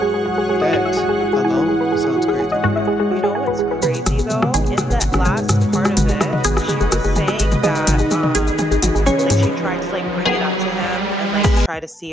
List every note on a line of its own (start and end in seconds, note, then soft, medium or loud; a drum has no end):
0.00 3.79 G#3 medium
0.00 3.79 E4 medium
0.00 1.35 F#4 loud
0.00 5.17 G#4 medium
0.00 0.05 G#4 loud
0.00 5.49 C#5 medium
0.00 3.79 F#5 medium
0.00 5.63 F#5 medium
0.14 0.22 G#4 medium
0.26 0.29 F#4 medium
0.38 0.41 G#4 medium
0.49 0.55 G#4 medium
0.62 0.67 D#5 medium
0.73 0.94 G#2 medium
0.73 0.94 E3 medium
0.73 0.94 G#3 medium
0.73 0.94 F#4 loud
0.73 0.82 G#4 medium
0.85 0.91 E5 medium
0.97 1.03 G#4 loud
1.09 1.18 G#4 medium
1.21 1.24 F#4 medium
1.33 1.36 G#4 loud
1.44 2.78 E4 loud
1.44 1.54 G#5 medium
1.57 1.62 B4 medium
1.68 1.77 G#4 medium
1.81 1.89 B4 medium
1.92 1.96 G#4 loud
2.04 2.13 G#4 medium
2.16 2.20 F#4 medium
2.28 2.32 G#4 loud
2.40 2.46 G#4 medium
2.52 2.58 D#5 loud
2.63 2.84 G#2 medium
2.63 2.84 E3 medium
2.63 2.84 G#3 medium
2.63 2.84 F#4 loud
2.63 2.73 G#4 medium
2.76 2.81 E5 medium
2.87 2.93 G#4 loud
3.00 3.08 G#4 loud
3.11 3.15 F#4 medium
3.23 3.27 G#4 loud
3.35 3.44 G#5 medium
3.47 3.53 B4 medium
3.59 3.68 G#4 medium
3.71 3.80 B4 medium
3.82 9.50 G#3 medium
3.82 5.16 B3 loud
3.82 9.50 D#4 medium
3.82 9.54 F#4 medium
3.82 3.86 G#4 loud
3.82 9.50 B4 medium
3.82 5.16 B4 medium
3.82 mid tom soft
3.82 riser medium
3.82 maracas medium
3.94 4.03 G#4 medium
3.94 maracas soft
4.01 9.54 B4 medium
4.06 4.21 G#1 loud
4.06 4.10 F#4 medium
4.06 cross-stick soft
4.06 closed hi-hat loud
4.06 mid tom medium
4.06 maracas medium
4.19 4.22 G#4 loud
4.19 maracas soft
4.30 4.36 G#4 medium
4.30 mid tom soft
4.30 maracas medium
4.42 4.48 D#5 loud
4.42 cross-stick soft
4.42 mid tom medium
4.51 4.69 G#1 medium
4.51 4.75 D#3 loud
4.51 4.75 B3 medium
4.51 4.75 G#4 loud
4.51 4.63 G#4 medium
4.51 9.54 D#5 medium
4.51 closed hi-hat loud
4.51 maracas medium
4.66 4.72 D#5 medium
4.66 maracas soft
4.78 4.84 G#4 loud
4.78 cross-stick medium
4.78 mid tom medium
4.78 maracas medium
4.90 4.97 G#1 medium
4.90 4.99 G#4 loud
4.90 maracas soft
5.01 5.09 G#1 medium
5.01 5.05 F#4 medium
5.01 closed hi-hat loud
5.01 maracas medium
5.13 5.28 G#1 medium
5.13 5.17 G#4 loud
5.13 cross-stick medium
5.13 maracas soft
5.25 6.59 G#3 loud
5.25 6.59 G#4 loud
5.25 5.35 G#5 medium
5.25 mid tom medium
5.25 maracas medium
5.37 5.43 B4 medium
5.37 maracas soft
5.49 5.64 G#2 loud
5.49 5.58 G#4 medium
5.49 cross-stick medium
5.49 closed hi-hat loud
5.49 mid tom medium
5.49 maracas medium
5.61 5.70 B4 medium
5.61 maracas soft
5.73 5.77 G#4 loud
5.73 mid tom medium
5.73 maracas medium
5.85 5.94 G#4 medium
5.85 cross-stick medium
5.85 maracas soft
5.97 6.12 G#1 medium
5.97 6.01 F#4 medium
5.97 closed hi-hat loud
5.97 mid tom medium
5.97 maracas medium
6.08 6.13 G#4 loud
6.08 maracas soft
6.21 6.27 G#4 medium
6.21 cross-stick soft
6.21 mid tom medium
6.21 maracas medium
6.33 6.39 D#5 medium
6.33 mid tom medium
6.44 6.60 G#1 medium
6.44 6.65 D#3 medium
6.44 6.65 B3 medium
6.44 6.65 G#4 loud
6.44 6.54 G#4 medium
6.44 closed hi-hat loud
6.44 maracas loud
6.57 6.62 D#5 medium
6.57 cross-stick soft
6.57 maracas soft
6.68 6.74 G#4 loud
6.68 mid tom medium
6.68 maracas medium
6.80 6.88 F#1 loud
6.80 6.89 G#4 loud
6.80 maracas soft
6.92 7.00 F#1 medium
6.92 6.96 F#4 medium
6.92 cross-stick soft
6.92 closed hi-hat loud
6.92 maracas medium
7.04 7.19 F#1 medium
7.04 7.08 G#4 loud
7.04 maracas soft
7.15 7.25 G#5 medium
7.15 mid tom medium
7.15 maracas medium
7.28 7.34 B4 medium
7.28 cross-stick soft
7.28 maracas soft
7.39 7.55 G#1 loud
7.39 7.49 G#4 medium
7.39 closed hi-hat loud
7.39 maracas medium
7.52 7.60 B4 medium
7.52 mid tom medium
7.52 maracas soft
7.63 8.97 D#4 loud
7.63 7.67 G#4 loud
7.63 8.97 D#5 loud
7.63 mid tom medium
7.63 maracas medium
7.75 7.84 G#4 medium
7.75 maracas soft
7.87 8.02 G#1 loud
7.87 7.91 F#4 medium
7.87 closed hi-hat loud
7.87 mid tom medium
7.87 maracas medium
7.99 8.03 G#4 loud
7.99 maracas soft
8.11 8.17 G#4 medium
8.11 mid tom medium
8.11 maracas medium
8.23 8.29 D#5 loud
8.23 mid tom medium
8.35 8.50 G#1 medium
8.35 8.56 D#3 medium
8.35 8.56 B3 medium
8.35 8.44 G#4 medium
8.35 8.56 G#4 loud
8.35 closed hi-hat loud
8.35 mid tom medium
8.35 maracas loud
8.47 8.53 D#5 medium
8.47 maracas soft
8.58 8.65 G#4 loud
8.58 mid tom medium
8.58 maracas medium
8.71 8.78 G#1 medium
8.71 8.80 G#4 loud
8.71 maracas soft
8.82 8.90 G#1 medium
8.82 8.86 F#4 medium
8.82 closed hi-hat loud
8.82 mid tom medium
8.82 maracas loud
8.95 9.09 G#1 medium
8.95 8.98 G#4 loud
8.95 maracas soft
9.06 9.54 C#4 loud
9.06 9.54 C#5 loud
9.06 9.15 G#5 medium
9.06 mid tom medium
9.06 maracas medium
9.19 9.24 B4 medium
9.19 maracas soft
9.30 9.45 G#2 loud
9.30 9.39 G#4 medium
9.30 closed hi-hat loud
9.30 mid tom medium
9.30 maracas loud
9.42 9.51 B4 medium
9.42 maracas soft
10.25 10.46 D#3 medium
10.25 10.46 B3 medium
10.25 10.46 G#4 loud
11.44 11.66 B3 loud
11.44 11.48 G#4 loud
11.44 11.66 B4 loud
11.44 11.48 G#5 medium
11.44 kick loud
11.44 crash loud
11.44 maracas medium
11.56 11.65 G#4 medium
11.56 11.65 G#5 medium
11.56 maracas soft